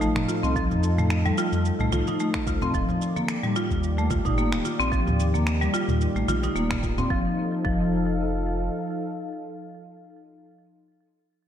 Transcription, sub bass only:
Already playing: A1
0.16 F1
0.43 C2
0.70 F2
1.52 F2
1.79 C2
1.92 C2
2.47 C2
2.74 D#1
3.70 D#2
4.25 G1
4.52 D#1
4.79 A#1
5.06 D#2
5.88 D#2
6.15 A#1
6.28 A#1
6.55 D#1
7.10 F1
7.65 F1

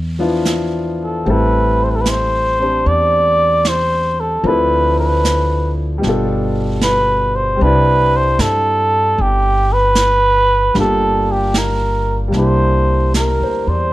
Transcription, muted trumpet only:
1.04 A4
1.30 B4
1.84 C5
1.91 B4
1.96 A4
2.01 B4
2.09 C5
2.87 D5
3.69 C5
4.20 A4
4.47 B4
4.99 B4
6.83 B4
7.36 C5
7.63 B4
8.16 C5
8.41 A4
9.21 G4
9.73 B4
10.80 A4
11.32 G4
11.58 A#4
12.38 C5
13.16 A#4
13.68 C5

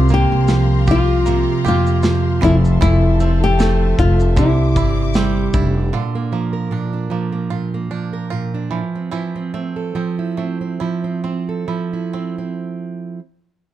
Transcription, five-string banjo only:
Already playing: F3 C4 G4
0.10 A#3
0.48 F4
0.87 G4
1.26 A#3
1.65 G4
2.03 F4
2.42 E3
2.81 E3 E4
3.20 A3
3.59 C4
4.36 D3
4.76 E4
5.15 C4
5.54 E4
5.93 D3 F4
6.33 A#3
6.72 D4
7.11 A#3
7.50 F4
7.91 D4
8.30 F4
8.71 E3
9.11 E3 E4
9.54 A3
9.96 C4
10.37 A3
10.80 E4
11.24 C4
11.68 E4
12.13 C4

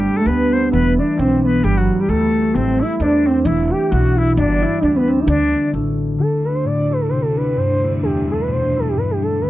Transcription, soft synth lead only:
Already playing: G3
0.19 A3
0.28 B3
0.73 B3
0.98 D4
1.19 C4
1.44 B3
1.63 G3
1.77 F#3
2.00 G3
2.09 A3
2.54 C4
2.81 E4
3.01 D4
3.26 C4
3.44 E4
3.70 G4
3.90 F#4
4.16 E4
4.37 D4
4.61 E4
4.80 D4
4.95 B3
5.07 C4
5.20 E4
5.27 D4
6.20 A4
6.45 B4
6.54 C5
6.66 D5
6.93 B4
7.01 A4
7.09 C5
7.22 A4
7.36 B4
7.57 C5
8.03 G4
8.31 A4
8.41 B4
8.51 C5
8.79 A4
8.88 G4
8.97 B4
9.11 G4
9.23 A4
9.41 B4

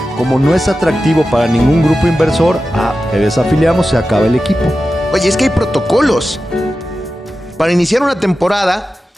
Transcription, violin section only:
0.13 F#5 G5
0.23 E5
0.44 D5
0.80 F#5
0.90 E5
1.24 E5
1.35 D5
1.69 C#5
1.81 E5
2.17 D5
2.30 B4
2.64 B4
2.75 A4
3.09 C#5
3.20 C#5
3.55 B4
3.65 C#5
4.03 D5
4.14 C#5
4.39 A4

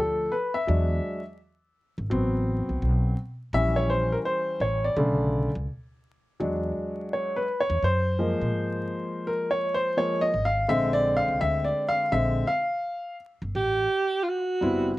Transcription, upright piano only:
Already playing: F3 A3 D4 A4
0.32 B4
0.54 E5
0.67 F#3 G#3 D4
2.10 F#3 B3 C4
3.54 E3 G3 C#4 E5
3.76 C#5
3.90 C5
4.12 A#4
4.25 C5
4.61 C#5
4.84 D5
4.96 C#3 D3 A3
6.40 F#3 G#3 D4
7.13 C#5
7.36 B4
7.60 C#5
7.84 C5
8.19 F3 G#3 A#3
9.27 A#4
9.51 C#5
9.74 C5
9.97 F3 G#3 A#3 C#5
10.21 D#5
10.45 F5
10.68 D3 G#3 C4 E5
10.93 D5
11.17 F5
11.41 E5
11.65 D5
11.89 F5
12.12 D3 G#3 C4 E5
12.47 F5
14.61 G3 B3 C4 E4

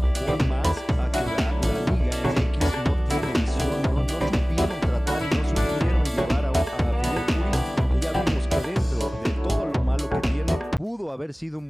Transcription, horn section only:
1.13 F#4
1.26 E4
2.61 D4
3.10 E4
3.23 E4
5.07 F#4
5.20 E4
5.56 D4
5.80 B3
6.92 B3

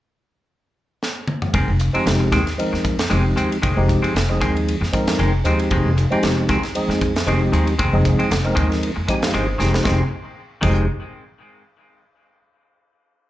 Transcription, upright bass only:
1.54 F1
1.68 F1
1.94 muted upright bass stroke
2.06 F1
2.32 D#2
2.73 F2
3.11 F1
3.37 D#2
3.63 F1
3.77 F1
4.03 muted upright bass stroke
4.15 F1
4.41 D#2
4.81 F2
5.19 F1
5.45 D#2
5.71 F1
5.85 F1
6.11 muted upright bass stroke
6.23 F1
6.49 D#2
6.89 F2
7.27 F1
7.52 D#2
7.79 F1
7.93 F1
8.20 muted upright bass stroke
8.31 F1
8.57 D#2
8.97 F2
9.34 G1
9.60 F1
9.85 F1
10.63 F1

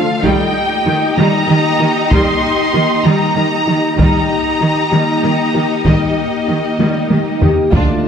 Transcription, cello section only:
0.23 D#3
0.86 D#3
1.18 D#3
1.49 D#3
1.80 D#3
2.11 D#3
2.74 D#3
3.05 D#3
3.36 D#3
3.67 D#3
3.98 D#3
4.60 D#3
4.92 D#3
5.23 D#3
5.55 D#3
5.86 D#3
6.49 D#3
6.79 D#3
7.10 D#3
7.42 D#3
7.73 D2

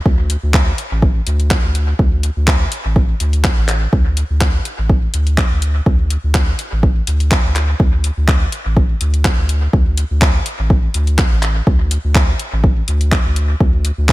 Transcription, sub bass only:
0.06 D2
0.43 D2
0.91 A1
1.27 D2
1.64 D2
1.99 D2
2.36 D2
2.85 A1
3.20 D2
3.57 A1
3.93 D2
4.30 D2
4.78 A1
5.14 D2
5.51 D2
5.86 D2
6.23 D2
6.72 A1
7.07 D2
7.44 D2
7.80 D2
8.17 D2
8.65 A1
9.01 D2
9.38 D2
9.73 D2
10.10 D2
10.59 A1
10.94 D2
11.31 A1
11.67 D2
12.04 D2
12.52 A1
12.88 D2
13.25 D2
13.60 D2
13.98 D2

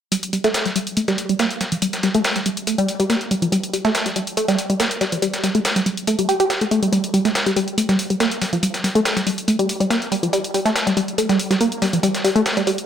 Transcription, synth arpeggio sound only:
0.12 G3
0.33 G3
0.44 A3
0.65 G3
0.76 G3
0.97 A3
1.08 G3
1.29 G3
1.40 A#3
1.61 G3
1.72 F3
1.82 G3
2.03 G3
2.15 A3
2.36 G3
2.46 G3
2.67 A3
2.78 G3
3.00 G3
3.10 A#3
3.31 G3
3.42 F3
3.52 G3
3.73 G3
3.85 A3
4.06 G3
4.16 G3
4.37 A3
4.48 G3
4.70 G3
4.80 A#3
5.01 G3
5.12 F3
5.22 G3
5.44 G3
5.55 A3
5.76 G3
5.86 G3
6.07 A3
6.19 G3
6.29 G4
6.40 G4
6.50 G4
6.61 A3
6.71 A3
6.82 G3
6.92 G3
7.14 G3
7.25 A3
7.46 G3
7.56 G3
7.78 A3
7.89 G3
8.10 G3
8.20 A#3
8.42 G3
8.53 F3
8.63 G3
8.84 G3
8.95 A3
9.17 G3
9.27 G3
9.48 A3
9.59 G3
9.80 G3
9.90 A#3
10.12 G3
10.23 F3
10.33 G3
10.54 G3
10.65 A3
10.87 G3
10.97 G3
11.18 A3
11.29 G3
11.51 G3
11.61 A#3
11.82 G3
11.93 F3
12.03 G3
12.24 G3
12.36 A3
12.57 G3
12.67 G3

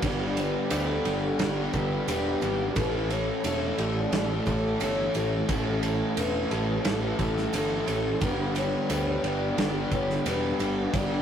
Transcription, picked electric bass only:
0.03 G1
0.71 D2
1.05 G1
1.39 G1
1.74 G1
2.08 E1
2.42 G#1
2.76 A1
3.44 E1
3.78 A1
4.12 A1
4.47 A1
4.81 G1
5.15 A1
5.49 A1
6.17 E1
6.51 A1
6.85 A1
7.19 A1
7.54 G1
7.87 A1
8.21 G1
8.90 D2
9.23 G1
9.58 G1
9.92 G1
10.26 E1
10.60 G1
10.93 G1

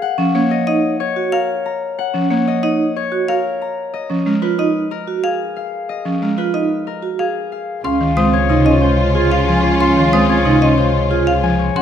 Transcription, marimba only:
0.18 F3
0.35 A#3
2.15 F3
2.31 A#3
4.10 F3
4.26 G#3
6.06 F3
6.22 G#3
8.01 D#3
8.17 G#3
8.50 C3
9.48 F3
9.97 D#3
10.13 G#3
10.45 C3
11.44 F3

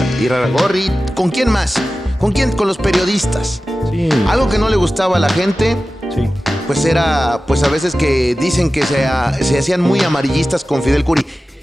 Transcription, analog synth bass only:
0.00 C2
0.44 C3
0.88 C2
1.47 C2
1.76 C3
2.06 C2
2.20 B1
2.35 A#1
2.79 A#1
3.23 A#1
3.82 A1
4.26 A#1
4.41 G1
4.55 G#1
4.70 G1
5.14 G2
5.58 G1
6.17 G1
6.47 G2
6.76 D2
6.91 D#2
7.06 D2
7.50 D2
7.94 D2
8.53 C2
8.97 D2
9.11 D2
9.26 C#2
9.41 C2
9.85 C3
10.29 C2
10.88 C2
11.17 C3

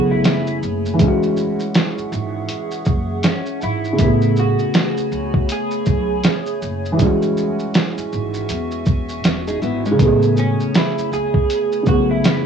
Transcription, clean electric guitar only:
Already playing: F#4
0.11 E4
3.26 C#4
3.63 E4
4.39 F#4
5.52 G#4
10.39 C#4
10.76 E4
11.13 G#4
11.88 F#4
12.11 E4

